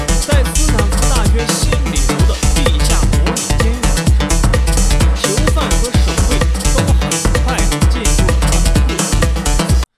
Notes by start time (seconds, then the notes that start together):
0.08 E1 E3, open hi-hat, low bongo, shaker
0.22 shaker
0.32 D3, kick, low bongo, shaker
0.45 E3
0.55 E1, open hi-hat, shaker
0.69 E1 D3, mid tom, low bongo, shaker
0.79 E3, kick, cross-stick, snare, shaker
0.92 G1, low bongo, shaker
0.97 shaker
1.02 E1 D3, open hi-hat, shaker
1.16 E1 E3, shaker
1.25 kick, low bongo, shaker
1.39 D3, snare
1.49 E3, open hi-hat, low bongo, shaker
1.62 E1, snare, mid tom, shaker
1.72 D3, kick, cross-stick, snare, shaker
1.86 E3, closed hi-hat, low bongo
1.96 E1, open hi-hat, shaker
2.09 D3, low bongo, shaker
2.19 E3, kick, open hi-hat, shaker
2.33 snare
2.43 E1 D3, kick, open hi-hat, low bongo, shaker
2.56 E1 E3, shaker
2.66 kick, cross-stick, snare, low bongo, shaker
2.80 G1 D3, shaker
2.85 shaker
2.90 E1 E3, open hi-hat, shaker
3.03 E1, mid tom, low bongo, shaker
3.13 D3, kick, shaker
3.26 E3, low bongo
3.36 open hi-hat, shaker
3.50 E1 D3, mid tom, shaker
3.60 E3, kick, cross-stick, snare, low bongo, shaker
3.73 closed hi-hat
3.83 E1 D3, open hi-hat, low bongo, shaker
3.97 E3, shaker
4.07 kick, shaker
4.20 D3, low bongo
4.30 E1 E3, open hi-hat, shaker
4.44 E1, mid tom, low bongo, shaker
4.53 D3, kick, cross-stick, snare, shaker
4.67 G1 E3, shaker
4.72 shaker
4.77 E1, open hi-hat, low bongo, shaker
4.90 E1 D3, shaker
5.00 E3, kick, low bongo, shaker
5.14 snare
5.24 D3, cross-stick, open hi-hat, shaker
5.37 E1 E3, snare, mid tom, low bongo, shaker
5.47 kick, cross-stick, snare, shaker
5.61 D3, closed hi-hat, low bongo
5.71 E1 E3, open hi-hat, shaker
5.84 shaker
5.94 D3, kick, open hi-hat, low bongo, shaker
6.08 E3, snare
6.17 E1, kick, open hi-hat, low bongo, shaker
6.31 E1 D3, shaker
6.41 E3, kick, cross-stick, snare, shaker
6.55 low bongo, shaker
6.60 shaker
6.65 E1 D3, open hi-hat, shaker
6.78 E3, mid tom, low bongo, shaker
6.88 E3, kick, shaker
7.01 D3, low bongo
7.12 E3, open hi-hat, shaker
7.25 E1 E3, mid tom, low bongo, shaker
7.34 D3, kick, cross-stick, snare, shaker
7.48 E3, closed hi-hat
7.58 E1 E3, open hi-hat, low bongo, shaker
7.72 D3, shaker
7.81 E3, kick, low bongo, shaker
7.95 E3
8.05 E1 D3, open hi-hat, shaker
8.19 E1 E3, mid tom, low bongo, shaker
8.29 E3, kick, cross-stick, snare, shaker
8.42 G1 D3, low bongo, shaker
8.47 shaker
8.52 E1 E3, open hi-hat, shaker
8.66 E1 E3, shaker
8.76 D3, kick, low bongo, shaker
8.89 E3, snare
8.98 E3, open hi-hat, low bongo, shaker
9.12 E1 D3, snare, mid tom, shaker
9.22 E3, kick, cross-stick, snare, shaker
9.36 E3, closed hi-hat, low bongo
9.46 E1 D3, open hi-hat, shaker
9.59 E3, low bongo, shaker
9.69 E3, kick, open hi-hat, shaker